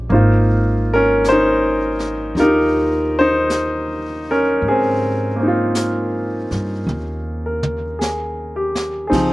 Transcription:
Already playing: G3 C4 C#4 F4
0.09 G#1 A#3 D#4 C5, brush sweep
0.14 F4
0.94 C#4 A#4
1.24 brush sweep, snare, hi-hat pedal
1.29 D#4 C5
1.99 snare
2.35 D#2 D#4, brush sweep, snare
2.39 D#4 F4 G4 A#4
3.19 D#4 C5
3.50 brush sweep, snare, hi-hat pedal
4.31 C#4 A#4
4.62 G#2, brush sweep
4.68 C4 G#4
5.36 A#3 C4
5.43 D#4
5.48 F4
5.75 brush sweep, snare, hi-hat pedal
6.51 G2, snare
6.87 D#2, mid tom
7.46 A#4
7.63 mid tom
7.99 G#4, snare, hi-hat pedal
8.56 G4
8.75 snare
9.07 C4 D#4 G#4
9.12 C#2 F3, brush sweep, kick, snare, ride

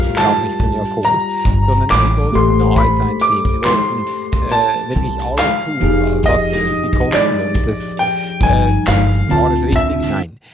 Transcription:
Already playing: G3 F4 G4 A#4 F5
0.01 snare
0.15 A5, finger snap, clap, closed hi-hat, shaker
0.19 snare
0.42 shaker
0.59 kick, closed hi-hat, shaker
0.84 closed hi-hat, shaker
1.01 A#5, closed hi-hat, shaker
1.28 shaker
1.45 G1, kick, closed hi-hat
1.72 closed hi-hat, shaker
1.89 A1 D6, finger snap, snare, clap, closed hi-hat, shaker
2.16 shaker
2.32 A1 A3 G4 A4 C6, closed hi-hat, shaker
2.36 C5
2.59 closed hi-hat, shaker
2.75 B5, kick, closed hi-hat, shaker
3.03 shaker
3.19 D6, closed hi-hat, shaker
3.45 kick, closed hi-hat, shaker
3.63 C6, finger snap, snare, clap, closed hi-hat, shaker
3.91 shaker
4.06 closed hi-hat, shaker
4.32 kick, closed hi-hat, shaker
4.50 A5, closed hi-hat, shaker
4.76 closed hi-hat, shaker
4.94 C2, closed hi-hat
5.19 closed hi-hat, shaker
5.37 F5, finger snap, snare, clap, closed hi-hat, shaker
5.64 shaker
5.80 F1 F3 D#4 G4, closed hi-hat, shaker
5.84 G#4
6.07 closed hi-hat, shaker
6.23 D#5, kick, closed hi-hat, shaker
6.49 snare, closed hi-hat, shaker
6.67 closed hi-hat, shaker
6.93 kick, closed hi-hat, shaker
7.11 D5, finger snap, snare, clap, closed hi-hat, shaker
7.39 shaker
7.54 kick, closed hi-hat, shaker
7.80 closed hi-hat, shaker
7.97 G5, closed hi-hat, shaker
8.24 closed hi-hat, shaker
8.41 G1 F3 G3 D#4 A#4 G#5, kick, closed hi-hat
8.67 closed hi-hat, shaker
8.85 G1 F5, finger snap, snare, clap, closed hi-hat, shaker
9.11 closed hi-hat, shaker
9.28 D3 C4 D4 F4 A5, closed hi-hat, shaker
9.32 D2
9.55 closed hi-hat, shaker
9.72 kick, closed hi-hat, shaker
9.76 E5
10.00 snare, shaker
10.16 closed hi-hat, shaker

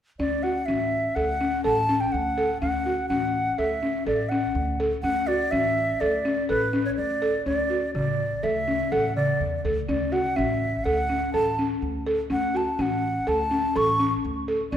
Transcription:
0.19 D2 C#4 D5
0.43 F#4 F#5
0.66 A1 C#4 E5
1.15 D2 A4 F#5
1.41 C#4
1.64 A1 A4 A5
1.89 C#4
2.00 G5
2.12 D2 F#5
2.38 A4
2.61 D2 C#4 F#5
2.86 F#4
3.09 A1 C#4 F#5
3.58 D2 A4 E5
3.83 C#4
4.06 A1 A4 D5
4.29 C#4 F#5
4.55 D2
4.80 A4
5.02 D2 C#4 F#5
5.27 F#4 D5
5.51 A1 C#4 E5
6.00 D2 A4 D5
6.25 C#4
6.49 A1 A4 B4
6.73 C#4
6.85 C#5
6.97 D2 D5
7.22 A4
7.46 D2 C#4 D5
7.70 F#4
7.95 A1 C#3 D5
8.43 D2 A4 E5
8.68 C#4
8.92 A1 A4 F#5
9.16 C#3 D5
9.40 E2
9.65 D2 A4
9.89 D2 C#4 D5
10.12 F#4 F#5
10.36 A1 C#4 E5
10.84 D2 A4 F#5
11.09 C#4
11.33 A1 A4 A5
11.59 C#4
11.82 D2
12.07 A4
12.30 D2 C#4 F#5
12.55 F#4 A5
12.79 A1 C#4 F#5
13.27 D2 A4 A5
13.51 C#4
13.76 A1 A4 C#6
14.00 C#4
14.25 D2
14.48 A4
14.72 D2 C#4 D5

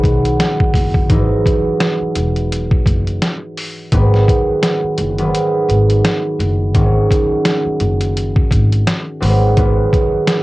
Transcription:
Already playing: G#2 D#3 F#3 B3
0.04 B1, kick, closed hi-hat
0.25 closed hi-hat
0.40 snare, closed hi-hat
0.60 kick
0.74 F#1, kick, open hi-hat
0.94 kick
1.09 G#1 G#2 E3 F#3 D#4, kick, closed hi-hat
1.46 kick, closed hi-hat
1.80 snare, closed hi-hat
2.01 muted upright bass stroke
2.15 E1, closed hi-hat
2.36 closed hi-hat
2.52 closed hi-hat
2.71 kick
2.86 F#1, kick, closed hi-hat
3.07 closed hi-hat
3.22 snare, closed hi-hat
3.58 open hi-hat
3.92 G#1 G#2 D#3 F#3 B3, kick, closed hi-hat
4.14 snare
4.28 kick, closed hi-hat
4.63 snare, closed hi-hat
4.83 muted upright bass stroke
4.98 F#1, closed hi-hat
5.18 G#2 D#3 F#3 B3, closed hi-hat
5.35 closed hi-hat
5.69 G#1, closed hi-hat
5.90 closed hi-hat
6.05 snare, closed hi-hat
6.39 F#1, closed hi-hat
6.74 G#1 G#2 D#3 F#3 C#4, kick, closed hi-hat
7.11 kick, closed hi-hat
7.45 snare, closed hi-hat
7.66 muted upright bass stroke
7.80 F#1, closed hi-hat
8.01 closed hi-hat
8.17 closed hi-hat
8.36 kick
8.51 G#1, kick, closed hi-hat
8.72 closed hi-hat
8.87 snare, closed hi-hat
9.20 G#1 G#2 D#3 F#3 B3, open hi-hat
9.57 G#2 D#3 F#3 B3, kick, closed hi-hat
9.93 kick, closed hi-hat
10.27 snare, closed hi-hat

